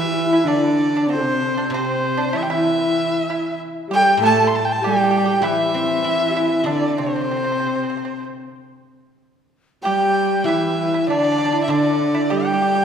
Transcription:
0.00 0.46 E3 medium
0.00 1.71 E3 medium
0.00 0.28 E4 medium
0.00 0.48 E5 loud
0.06 0.16 G4 medium
0.14 0.46 E4 loud
0.33 0.46 E4 medium
0.44 1.09 D3 medium
0.44 0.92 D4 medium
0.44 0.91 D4 medium
0.44 1.09 D5 medium
0.93 1.09 D4 medium
0.93 1.10 D4 medium
1.07 1.71 C3 medium
1.07 1.16 C4 medium
1.07 1.53 C4 medium
1.07 1.68 C5 loud
1.15 1.23 A4 medium
1.21 1.69 C4 medium
1.57 1.71 D4 medium
1.70 3.58 C3 medium
1.70 2.36 C3 medium
1.70 2.29 C4 medium
1.70 2.39 C5 medium
1.74 2.17 C4 medium
2.17 2.33 D4 medium
2.33 2.48 E3 medium
2.33 2.47 E4 medium
2.33 2.46 E4 medium
2.38 2.44 E5 medium
2.43 2.52 G5 medium
2.47 3.55 E3 medium
2.47 3.54 E4 medium
2.47 3.25 E4 medium
2.47 3.60 E5 medium
3.30 3.58 E4 medium
3.88 4.18 G3 medium
3.88 3.97 G4 medium
3.88 4.19 G4 medium
3.93 4.04 A4 medium
3.93 4.20 G5 loud
4.03 4.22 G4 medium
4.17 6.03 A2 medium
4.17 4.45 A3 loud
4.17 4.47 A4 medium
4.24 4.46 A4 loud
4.24 4.49 A5 loud
4.47 4.57 C6 medium
4.55 4.67 A5 medium
4.65 4.73 G5 medium
4.72 4.84 A5 medium
4.81 5.45 G3 loud
4.81 4.91 G4 medium
4.81 4.90 G4 medium
4.81 5.45 G5 medium
4.89 4.95 G4 medium
4.89 4.98 A4 medium
4.96 5.27 G4 medium
4.96 5.02 G4 medium
5.03 5.10 G4 medium
5.11 5.16 G4 medium
5.17 5.24 G4 medium
5.25 5.32 G4 medium
5.25 5.42 G4 loud
5.42 7.29 E3 medium
5.42 6.69 E3 medium
5.42 6.25 E4 medium
5.42 6.32 E4 medium
5.42 6.59 E5 loud
5.74 6.99 C4 medium
6.04 7.30 E4 medium
6.29 6.36 G4 medium
6.34 6.64 E4 medium
6.34 6.65 E4 medium
6.59 6.68 E5 medium
6.64 8.55 D3 medium
6.64 7.01 D3 medium
6.64 6.91 D4 medium
6.64 6.96 D4 medium
6.64 7.00 D5 medium
6.91 6.98 D4 soft
6.96 8.25 C3 medium
6.96 8.23 C4 medium
6.96 7.05 C4 medium
6.96 8.24 C5 medium
7.06 7.13 C4 soft
7.16 7.20 C4 medium
7.21 7.28 C4 soft
7.31 7.36 C4 soft
7.37 7.43 C4 soft
7.44 7.51 C4 soft
7.52 7.58 C4 soft
7.60 7.65 C4 soft
7.66 7.73 C4 soft
7.75 7.81 C4 soft
7.83 7.89 C4 soft
7.90 7.96 C4 medium
7.97 8.03 C4 soft
8.05 8.11 C4 soft
9.82 10.46 G3 medium
9.82 10.47 G4 medium
9.82 10.43 G4 medium
9.82 10.47 G5 loud
10.44 11.09 E3 medium
10.44 12.31 E3 medium
10.44 11.10 E4 medium
10.44 11.08 E5 medium
10.48 10.91 E4 medium
10.94 11.08 E4 medium
11.08 11.69 D3 medium
11.08 11.55 D4 medium
11.08 11.16 D4 medium
11.08 11.60 D5 loud
11.19 11.23 D4 medium
11.24 11.31 D4 medium
11.32 11.37 D4 medium
11.38 11.44 D4 medium
11.46 11.51 D4 medium
11.52 11.59 D4 medium
11.52 11.67 E4 medium
11.63 12.26 D4 medium
11.63 11.71 E5 medium
11.68 12.84 D3 medium
11.68 12.33 D3 loud
11.68 11.98 D4 medium
11.68 12.32 D5 medium
11.98 12.13 C4 medium
12.14 12.30 E4 medium
12.30 12.84 G3 medium
12.30 12.38 G4 medium
12.30 12.84 G4 medium
12.30 12.84 G5 loud
12.40 12.43 G4 medium
12.45 12.52 G4 medium
12.54 12.60 G4 medium
12.62 12.67 G4 medium
12.69 12.74 G4 soft
12.75 12.82 G4 medium

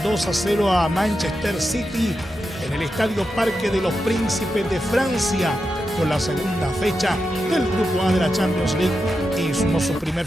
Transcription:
0.00 2.32 D#2 medium
0.00 2.18 F#3 soft
0.00 2.18 A#3 soft
0.00 0.81 F4 soft
0.00 2.33 D#5 soft
0.00 3.08 D#5 soft
0.00 0.84 F5 soft
0.00 2.32 F5 soft
0.00 1.94 A#5 soft
0.00 1.18 B5 soft
0.00 1.95 F6 soft
0.08 0.16 D#2 soft
0.08 0.31 D#3 soft
0.08 0.26 A#3 soft
0.27 0.35 D#2 soft
0.27 0.36 F#3 soft
0.45 0.53 D#2 soft
0.45 0.69 D#3 soft
0.45 0.65 A#3 soft
0.65 0.73 D#2 soft
0.65 0.74 F#3 soft
0.83 0.92 D#2 soft
0.83 0.93 F3 soft
0.83 1.98 D#4 soft
0.83 1.08 D#4 soft
0.83 1.98 D#5 soft
0.83 3.12 A#5 soft
1.03 1.11 D#2 soft
1.03 1.21 A#3 soft
1.22 1.30 D#2 soft
1.22 1.45 D#3 soft
1.22 1.31 F#3 soft
1.41 1.49 D#2 soft
1.41 1.59 A#3 soft
1.60 1.68 D#2 soft
1.60 1.69 F#3 soft
1.60 1.83 D#4 soft
1.98 2.06 D#2 soft
1.98 2.16 A#3 soft
1.98 2.21 D#4 soft
2.17 2.25 D#2 soft
2.17 2.25 F#3 soft
2.35 6.14 F#1 medium
2.35 2.44 F#2 soft
2.35 2.59 F#2 soft
2.35 6.11 F#3 soft
2.35 6.12 A3 soft
2.35 2.54 A3 soft
2.35 6.12 F#4 soft
2.35 6.16 F#4 soft
2.35 6.15 C#5 soft
2.35 6.12 F#5 soft
2.35 9.54 F#5 soft
2.35 7.18 C#6 soft
2.35 8.02 F#6 soft
2.55 2.63 F#2 soft
2.55 2.63 F#3 soft
2.73 2.81 F#2 soft
2.73 2.97 F#2 soft
2.73 2.82 C#3 soft
2.73 6.63 B4 soft
2.73 6.64 B5 soft
2.93 3.01 F#2 soft
2.93 3.11 A3 soft
3.11 3.20 F#2 soft
3.11 3.20 F#3 soft
3.11 3.35 F#3 soft
3.11 3.84 B4 medium
3.11 6.14 C#5 soft
3.11 3.83 B5 soft
3.31 3.39 F#2 soft
3.31 3.49 A3 soft
3.50 3.73 F#2 soft
3.69 3.76 F#2 soft
3.69 3.77 C#3 soft
3.88 3.95 F#2 soft
3.88 4.11 F#2 soft
3.88 4.06 A3 soft
3.88 7.78 C#4 soft
3.88 4.64 A4 medium
3.88 7.78 C#5 soft
3.88 4.64 A5 soft
4.06 4.14 F#2 soft
4.06 4.14 F#3 soft
4.26 4.33 F#2 soft
4.26 4.49 F#2 soft
4.26 4.44 A3 soft
4.45 4.53 F#2 soft
4.45 4.52 F#3 soft
4.63 4.72 F#2 soft
4.63 4.72 C#3 soft
4.63 4.87 F#3 soft
4.63 6.16 G#4 medium
4.63 6.16 G#5 medium
4.82 4.91 F#2 soft
4.82 5.00 A3 soft
5.02 5.25 F#2 soft
5.02 5.10 F#2 soft
5.02 5.09 F#3 soft
5.21 5.29 F#2 medium
5.21 5.39 A3 soft
5.39 5.48 F#2 soft
5.39 5.47 F#3 soft
5.39 5.62 F#3 soft
5.77 5.86 F#2 medium
5.77 6.01 F#3 soft
5.77 5.95 A3 medium
5.96 6.04 F#2 soft
5.96 6.04 F#3 soft
6.14 9.91 F#1 medium
6.14 6.39 F#2 medium
6.14 6.24 F#2 medium
6.14 9.78 F#3 medium
6.14 6.34 A3 soft
6.14 9.92 F#4 soft
6.14 8.40 F#4 medium
6.14 9.78 A4 medium
6.14 9.92 A4 soft
6.14 9.91 C#5 soft
6.14 9.92 C#5 soft
6.14 8.40 F#5 medium
6.14 9.92 F#5 soft
6.35 6.43 F#2 soft
6.35 6.42 F#3 soft
6.54 6.77 F#2 soft
6.54 6.62 F#2 soft
6.54 6.61 C#3 soft
6.73 6.80 F#2 medium
6.73 6.91 A3 medium
6.92 6.99 F#2 soft
6.92 7.15 F#3 soft
6.92 7.00 F#3 soft
7.10 7.18 F#2 medium
7.10 7.28 A3 medium
7.18 8.78 C6 soft
7.30 7.53 F#2 soft
7.30 9.99 B4 soft
7.48 7.56 F#2 soft
7.48 7.56 C#3 soft
7.67 7.75 F#2 medium
7.67 7.91 F#2 soft
7.67 7.85 A3 soft
7.87 7.94 F#2 soft
7.87 7.94 F#3 soft
8.05 8.13 F#2 medium
8.05 8.29 F#2 medium
8.05 8.24 A3 medium
8.25 8.32 F#2 soft
8.25 8.32 F#3 soft
8.43 8.51 F#2 soft
8.43 8.51 C#3 medium
8.43 8.66 F#3 soft
8.43 9.20 D#4 medium
8.43 9.18 D#5 medium
8.63 8.70 F#2 medium
8.63 8.80 A3 medium
8.81 8.89 F#2 medium
8.81 9.04 F#2 soft
8.81 8.89 F#3 soft
9.00 9.08 F#2 medium
9.00 9.18 A3 medium
9.19 9.27 F#2 soft
9.19 9.42 F#3 soft
9.19 9.28 F#3 medium
9.19 9.96 C#4 medium
9.19 9.96 C#5 medium
9.57 9.65 F#2 medium
9.57 9.80 F#3 medium
9.57 9.75 A3 medium
9.77 9.84 F#2 soft
9.77 9.84 F#3 medium
9.95 10.00 D2 medium
9.95 10.00 D3 medium
9.95 10.00 F#3 medium
9.95 10.00 D4 medium
9.95 10.00 E4 medium
9.95 10.00 D5 medium
9.95 10.00 C#6 medium
9.95 10.00 D6 medium

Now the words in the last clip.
2 a 0 a Manchester City en el Estadio Parque de los Príncipes de Francia por la segunda fecha del Grupo A de la Champions League y sumó su primer